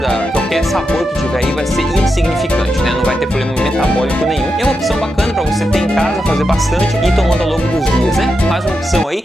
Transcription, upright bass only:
0, 0, Header, 1, 3, 480
1, 0, Start_track
1, 0, Key_signature, 0, "minor"
1, 0, Tempo, 268216
1, 145, Time_signature, 4, 2, 24, 8
1, 16167, End_track
2, 0, Start_track
2, 0, Title_t, "Upright bass"
2, 0, Program_c, 0, 32
2, 132, Note_on_c, 0, 40, 86
2, 598, Note_off_c, 0, 40, 0
2, 609, Note_on_c, 0, 41, 82
2, 1083, Note_off_c, 0, 41, 0
2, 1108, Note_on_c, 0, 43, 92
2, 1363, Note_off_c, 0, 43, 0
2, 1583, Note_on_c, 0, 40, 81
2, 2046, Note_off_c, 0, 40, 0
2, 2057, Note_on_c, 0, 38, 79
2, 2528, Note_off_c, 0, 38, 0
2, 2544, Note_on_c, 0, 36, 77
2, 3012, Note_off_c, 0, 36, 0
2, 3021, Note_on_c, 0, 29, 92
2, 3485, Note_off_c, 0, 29, 0
2, 3496, Note_on_c, 0, 31, 92
2, 3958, Note_off_c, 0, 31, 0
2, 3968, Note_on_c, 0, 33, 81
2, 4235, Note_off_c, 0, 33, 0
2, 4456, Note_on_c, 0, 35, 78
2, 4929, Note_off_c, 0, 35, 0
2, 4944, Note_on_c, 0, 36, 96
2, 5204, Note_off_c, 0, 36, 0
2, 5412, Note_on_c, 0, 38, 97
2, 5888, Note_off_c, 0, 38, 0
2, 5898, Note_on_c, 0, 33, 89
2, 6371, Note_off_c, 0, 33, 0
2, 6378, Note_on_c, 0, 36, 83
2, 6851, Note_off_c, 0, 36, 0
2, 6877, Note_on_c, 0, 36, 94
2, 7337, Note_off_c, 0, 36, 0
2, 7348, Note_on_c, 0, 38, 88
2, 7804, Note_off_c, 0, 38, 0
2, 7815, Note_on_c, 0, 40, 90
2, 8282, Note_off_c, 0, 40, 0
2, 8293, Note_on_c, 0, 41, 90
2, 8761, Note_off_c, 0, 41, 0
2, 8772, Note_on_c, 0, 38, 86
2, 9248, Note_off_c, 0, 38, 0
2, 9267, Note_on_c, 0, 40, 91
2, 9728, Note_off_c, 0, 40, 0
2, 9739, Note_on_c, 0, 44, 95
2, 10211, Note_off_c, 0, 44, 0
2, 10225, Note_on_c, 0, 37, 93
2, 10694, Note_off_c, 0, 37, 0
2, 10707, Note_on_c, 0, 38, 87
2, 11175, Note_off_c, 0, 38, 0
2, 11183, Note_on_c, 0, 35, 94
2, 11640, Note_off_c, 0, 35, 0
2, 11651, Note_on_c, 0, 32, 86
2, 12110, Note_off_c, 0, 32, 0
2, 12121, Note_on_c, 0, 33, 93
2, 12584, Note_off_c, 0, 33, 0
2, 12594, Note_on_c, 0, 35, 96
2, 13056, Note_off_c, 0, 35, 0
2, 13067, Note_on_c, 0, 32, 83
2, 13547, Note_off_c, 0, 32, 0
2, 13558, Note_on_c, 0, 33, 88
2, 13828, Note_off_c, 0, 33, 0
2, 14046, Note_on_c, 0, 35, 89
2, 14521, Note_off_c, 0, 35, 0
2, 14529, Note_on_c, 0, 36, 99
2, 15002, Note_off_c, 0, 36, 0
2, 15010, Note_on_c, 0, 43, 94
2, 15478, Note_off_c, 0, 43, 0
2, 15489, Note_on_c, 0, 40, 83
2, 15956, Note_off_c, 0, 40, 0
2, 15966, Note_on_c, 0, 44, 93
2, 16167, Note_off_c, 0, 44, 0
2, 16167, End_track
3, 0, Start_track
3, 0, Title_t, "Muted upright bass strokes"
3, 1377, Note_on_c, 9, 29, 35
3, 1556, Note_off_c, 9, 29, 0
3, 4251, Note_on_c, 9, 29, 40
3, 4430, Note_off_c, 9, 29, 0
3, 5224, Note_on_c, 9, 29, 38
3, 5403, Note_off_c, 9, 29, 0
3, 13840, Note_on_c, 9, 29, 44
3, 14019, Note_off_c, 9, 29, 0
3, 16167, End_track
0, 0, End_of_file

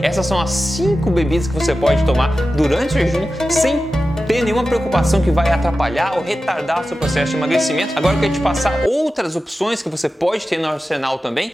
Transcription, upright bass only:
0, 0, Header, 1, 2, 480
1, 0, Start_track
1, 0, Tempo, 514580
1, 781, Time_signature, 4, 2, 24, 8
1, 8264, End_track
2, 0, Start_track
2, 0, Title_t, "Upright bass"
2, 0, Program_c, 0, 32
2, 0, Note_on_c, 0, 36, 84
2, 636, Note_off_c, 0, 36, 0
2, 790, Note_on_c, 0, 36, 80
2, 1598, Note_off_c, 0, 36, 0
2, 1741, Note_on_c, 0, 36, 85
2, 2553, Note_off_c, 0, 36, 0
2, 2719, Note_on_c, 0, 36, 76
2, 3523, Note_off_c, 0, 36, 0
2, 3666, Note_on_c, 0, 36, 82
2, 4476, Note_off_c, 0, 36, 0
2, 4626, Note_on_c, 0, 36, 81
2, 5436, Note_off_c, 0, 36, 0
2, 6549, Note_on_c, 0, 36, 84
2, 6748, Note_off_c, 0, 36, 0
2, 7515, Note_on_c, 0, 36, 90
2, 8264, Note_off_c, 0, 36, 0
2, 8264, End_track
0, 0, End_of_file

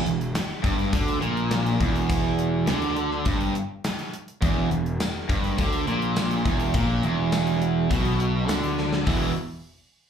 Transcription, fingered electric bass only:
0, 0, Header, 1, 2, 480
1, 0, Start_track
1, 0, Tempo, 581395
1, 1726, Time_signature, 4, 2, 24, 8
1, 8332, End_track
2, 0, Start_track
2, 0, Title_t, "Fingered electric bass"
2, 0, Program_c, 0, 33
2, 43, Note_on_c, 0, 28, 87
2, 267, Note_off_c, 0, 28, 0
2, 530, Note_on_c, 0, 31, 99
2, 751, Note_off_c, 0, 31, 0
2, 770, Note_on_c, 0, 38, 91
2, 991, Note_off_c, 0, 38, 0
2, 1004, Note_on_c, 0, 34, 94
2, 1452, Note_off_c, 0, 34, 0
2, 1494, Note_on_c, 0, 28, 90
2, 2177, Note_off_c, 0, 28, 0
2, 2208, Note_on_c, 0, 38, 105
2, 2654, Note_off_c, 0, 38, 0
2, 2690, Note_on_c, 0, 31, 99
2, 2911, Note_off_c, 0, 31, 0
2, 3654, Note_on_c, 0, 28, 101
2, 3874, Note_off_c, 0, 28, 0
2, 3892, Note_on_c, 0, 28, 86
2, 4113, Note_off_c, 0, 28, 0
2, 4372, Note_on_c, 0, 31, 104
2, 4593, Note_off_c, 0, 31, 0
2, 4616, Note_on_c, 0, 38, 99
2, 4835, Note_off_c, 0, 38, 0
2, 4855, Note_on_c, 0, 34, 99
2, 5298, Note_off_c, 0, 34, 0
2, 5328, Note_on_c, 0, 28, 97
2, 5551, Note_off_c, 0, 28, 0
2, 5568, Note_on_c, 0, 34, 98
2, 5791, Note_off_c, 0, 34, 0
2, 5803, Note_on_c, 0, 28, 98
2, 6492, Note_off_c, 0, 28, 0
2, 6530, Note_on_c, 0, 35, 95
2, 6975, Note_off_c, 0, 35, 0
2, 7008, Note_on_c, 0, 38, 98
2, 7454, Note_off_c, 0, 38, 0
2, 7489, Note_on_c, 0, 28, 99
2, 7711, Note_off_c, 0, 28, 0
2, 8332, End_track
0, 0, End_of_file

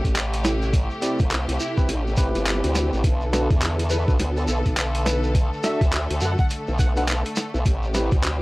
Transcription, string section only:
0, 0, Header, 1, 2, 480
1, 0, Start_track
1, 0, Tempo, 576923
1, 611, Time_signature, 4, 2, 24, 8
1, 6998, End_track
2, 0, Start_track
2, 0, Title_t, "String section"
2, 0, Program_c, 0, 48
2, 0, Note_on_c, 0, 48, 87
2, 0, Note_on_c, 0, 57, 78
2, 0, Note_on_c, 0, 67, 96
2, 2499, Note_off_c, 0, 48, 0
2, 2499, Note_off_c, 0, 57, 0
2, 2499, Note_off_c, 0, 67, 0
2, 2530, Note_on_c, 0, 50, 86
2, 2531, Note_on_c, 0, 59, 80
2, 2531, Note_on_c, 0, 69, 98
2, 4432, Note_off_c, 0, 59, 0
2, 4453, Note_on_c, 0, 57, 79
2, 6337, Note_off_c, 0, 50, 0
2, 6338, Note_off_c, 0, 69, 0
2, 6366, Note_on_c, 0, 67, 98
2, 6367, Note_on_c, 0, 48, 89
2, 6998, Note_off_c, 0, 48, 0
2, 6998, Note_off_c, 0, 57, 0
2, 6998, Note_off_c, 0, 67, 0
2, 6998, End_track
0, 0, End_of_file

